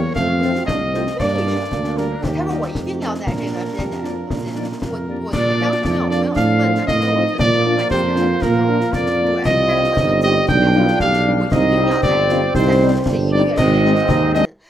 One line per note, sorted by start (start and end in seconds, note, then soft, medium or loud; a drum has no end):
0.00 0.16 G3 medium
0.00 0.16 A#3 medium
0.00 0.12 C#5 medium
0.15 0.59 F2 medium
0.15 0.27 A3 medium
0.15 1.16 A3 medium
0.15 1.16 C4 medium
0.15 0.64 F5 loud
0.15 concert bass drum medium
0.15 snare medium
0.42 0.52 A3 medium
0.42 0.66 C4 medium
0.42 0.52 C4 medium
0.42 0.52 F4 medium
0.42 0.52 A4 medium
0.42 0.52 C5 medium
0.42 snare soft
0.55 snare soft
0.66 1.07 C2 medium
0.66 0.79 D4 medium
0.66 1.15 D#5 medium
0.66 concert bass drum medium
0.66 snare medium
0.94 1.04 A3 soft
0.94 1.05 C4 soft
0.94 1.04 C4 medium
0.94 1.04 F4 medium
0.94 1.03 A4 medium
0.94 1.03 C5 medium
0.94 snare soft
1.07 snare medium
1.18 1.63 G2 medium
1.18 1.67 A#3 medium
1.18 2.75 A#3 medium
1.18 2.23 D4 medium
1.18 1.99 D5 medium
1.18 concert bass drum medium
1.18 snare medium
1.18 crash soft
1.46 1.56 G3 soft
1.46 1.56 A#3 medium
1.46 1.55 D4 medium
1.46 1.55 A#4 medium
1.46 1.55 D5 medium
1.71 2.14 D2 medium
1.71 2.43 A#3 medium
1.71 concert bass drum medium
1.71 snare medium
1.84 snare soft
1.97 2.07 G3 soft
1.97 2.07 A#3 soft
1.97 2.07 D4 soft
1.97 2.07 A#4 soft
1.97 2.25 A#4 medium
1.97 2.07 D5 soft
1.97 snare medium
2.23 2.66 D#2 medium
2.23 3.23 D#4 medium
2.23 3.00 G4 medium
2.23 concert bass drum medium
2.23 snare medium
2.49 2.58 G3 soft
2.49 2.58 A#3 soft
2.49 2.58 D#4 soft
2.49 2.59 A#4 soft
2.49 2.59 D#5 soft
2.49 snare soft
2.62 snare soft
2.75 3.18 F2 soft
2.75 3.27 A3 soft
2.75 3.23 C4 soft
2.75 concert bass drum medium
2.75 snare medium
3.00 3.10 F3 soft
3.00 3.10 A3 soft
3.00 3.10 D#4 soft
3.00 3.12 A4 medium
3.00 3.10 A4 soft
3.00 3.11 D#5 soft
3.00 snare soft
3.14 snare soft
3.26 3.70 A#2 medium
3.26 5.08 A#3 soft
3.26 3.70 D4 soft
3.26 5.08 D4 medium
3.26 4.77 A#4 medium
3.26 concert bass drum medium
3.26 snare soft
3.53 3.62 F3 soft
3.53 3.62 A#3 soft
3.53 3.62 D4 soft
3.53 3.62 A#4 soft
3.53 3.62 D5 soft
3.78 4.22 F2 soft
3.78 4.04 G4 soft
3.78 concert bass drum medium
3.78 snare medium
3.91 snare soft
4.03 4.14 F3 soft
4.03 4.14 A#3 soft
4.03 4.14 D4 soft
4.03 4.28 F4 soft
4.03 4.14 A#4 soft
4.03 4.13 D5 soft
4.03 snare soft
4.29 4.73 A#2 soft
4.29 4.41 D4 soft
4.29 concert bass drum medium
4.29 snare medium
4.56 4.65 F3 soft
4.56 4.65 A#3 soft
4.56 4.65 D4 soft
4.56 4.67 D#4 soft
4.56 4.65 A#4 soft
4.56 4.65 D5 soft
4.81 5.25 F2 medium
4.81 5.09 F4 soft
4.81 5.30 A#4 medium
4.81 5.07 A#4 soft
4.81 concert bass drum medium
4.81 snare medium
5.07 5.17 F3 soft
5.07 5.17 A#3 soft
5.07 5.17 D4 soft
5.07 5.33 G4 soft
5.07 5.17 A#4 soft
5.07 5.18 D5 soft
5.32 5.76 A#2 medium
5.32 7.35 F3 medium
5.32 6.32 D4 medium
5.32 6.06 D5 loud
5.32 6.09 D5 medium
5.32 concert bass drum medium
5.32 snare medium
5.32 crash soft
5.60 5.69 F3 medium
5.60 5.69 A#3 medium
5.60 5.69 F4 medium
5.72 snare soft
5.84 6.27 F2 medium
5.84 5.96 F4 medium
5.84 concert bass drum medium
5.84 snare medium
6.10 6.21 F3 medium
6.10 6.21 A#3 medium
6.10 6.89 D4 medium
6.10 6.20 F4 medium
6.10 6.22 D5 medium
6.10 snare medium
6.36 6.79 A2 medium
6.36 7.39 C4 medium
6.36 6.84 F5 medium
6.36 concert bass drum medium
6.36 snare medium
6.63 6.72 F3 medium
6.63 6.72 C4 medium
6.63 6.72 F4 medium
6.75 snare soft
6.87 7.27 A2 medium
6.87 7.12 C4 medium
6.87 7.35 D#5 medium
6.87 7.36 D#5 loud
6.87 concert bass drum medium
6.87 snare medium
7.01 snare medium
7.13 7.23 F3 medium
7.13 7.23 C4 medium
7.13 7.40 D#4 medium
7.13 7.23 F4 medium
7.38 7.82 A#2 medium
7.38 9.41 F3 medium
7.38 9.45 A#3 medium
7.38 7.90 F4 medium
7.38 7.91 D5 medium
7.38 7.87 D5 loud
7.38 concert bass drum medium
7.38 snare medium
7.66 7.75 A#3 medium
7.66 7.75 D4 medium
7.66 7.75 F4 medium
7.78 snare medium
7.90 8.34 F2 medium
7.90 8.02 G4 medium
7.90 8.44 C5 medium
7.90 8.39 C5 medium
7.90 concert bass drum medium
7.90 snare medium
8.16 8.26 A#3 medium
8.16 8.26 D4 medium
8.16 9.99 F4 medium
8.16 8.26 F4 medium
8.16 snare medium
8.42 8.86 A#2 medium
8.42 8.95 A#4 loud
8.42 8.94 A#4 medium
8.42 concert bass drum medium
8.42 snare medium
8.69 8.78 A#3 medium
8.69 8.78 D4 medium
8.69 8.78 F4 medium
8.81 snare soft
8.93 9.37 F2 medium
8.93 9.45 D5 medium
8.93 9.43 D5 medium
8.93 concert bass drum medium
8.93 snare medium
9.06 snare medium
9.20 9.29 A#3 medium
9.20 9.29 D4 medium
9.20 9.29 F4 medium
9.45 9.89 C2 medium
9.45 11.48 G3 medium
9.45 10.45 C4 medium
9.45 10.19 D#5 loud
9.45 10.19 D#5 medium
9.45 concert bass drum medium
9.45 snare medium
9.45 crash soft
9.72 9.81 G3 medium
9.72 9.81 C4 medium
9.72 9.81 D#4 medium
9.84 snare medium
9.97 10.40 G1 medium
9.97 10.23 D#4 medium
9.97 concert bass drum medium
9.97 snare medium
10.23 10.33 G3 medium
10.23 10.33 C4 medium
10.23 10.33 D#4 medium
10.23 10.51 G4 medium
10.23 10.35 D#5 medium
10.23 10.47 D#5 loud
10.23 snare medium
10.48 10.92 B1 loud
10.48 10.75 D4 medium
10.48 11.52 D4 medium
10.48 10.97 G5 loud
10.48 10.97 G5 medium
10.48 concert bass drum medium
10.48 snare medium
10.75 10.84 G3 medium
10.75 10.85 D4 medium
10.75 11.04 F4 medium
10.88 snare soft
11.00 11.43 B1 medium
11.00 11.27 G4 medium
11.00 11.48 F5 medium
11.00 11.32 F5 loud
11.00 concert bass drum medium
11.00 snare medium
11.13 snare medium
11.27 11.36 G3 medium
11.27 11.36 D4 medium
11.27 11.39 D4 medium
11.52 11.95 C2 medium
11.52 13.41 G3 medium
11.52 13.41 C4 loud
11.52 12.01 D#4 medium
11.52 11.99 D#5 medium
11.52 12.00 D#5 loud
11.52 concert bass drum medium
11.52 snare medium
11.78 11.87 G3 medium
11.78 11.87 C4 medium
11.78 11.88 D#4 medium
11.90 snare medium
12.03 12.47 G1 medium
12.03 12.16 G4 medium
12.03 12.51 D5 medium
12.03 12.51 D5 loud
12.03 concert bass drum medium
12.03 snare medium
12.29 12.39 G3 medium
12.29 12.39 C4 medium
12.29 12.39 D#4 medium
12.29 12.41 F4 medium
12.29 snare medium
12.55 12.98 C2 loud
12.55 12.87 D#4 medium
12.55 13.03 C5 medium
12.55 13.03 C5 loud
12.55 concert bass drum medium
12.55 snare medium
12.82 12.91 G3 medium
12.82 12.91 C4 medium
12.82 12.91 D#4 medium
13.06 13.45 G1 medium
13.06 13.59 D4 medium
13.06 concert bass drum medium
13.06 snare medium
13.31 13.42 G3 medium
13.31 13.42 C4 medium
13.31 13.42 D#4 medium
13.31 13.43 D5 loud
13.31 13.56 D5 medium
13.57 14.01 G#1 loud
13.57 14.45 G#3 medium
13.57 14.45 C4 loud
13.57 14.08 C4 medium
13.57 14.30 D#5 loud
13.57 14.31 D#5 medium
13.57 concert bass drum medium
13.57 snare medium
13.57 crash medium
13.84 13.93 G#3 medium
13.84 13.93 C4 medium
13.84 13.93 D#4 medium
13.95 snare soft
14.09 14.45 D#2 medium
14.09 14.33 D#4 medium
14.09 concert bass drum medium
14.09 snare medium
14.34 14.44 G#3 medium
14.34 14.45 C4 medium
14.34 14.45 D4 medium
14.34 14.44 D#4 medium
14.34 14.45 D#5 loud
14.34 snare medium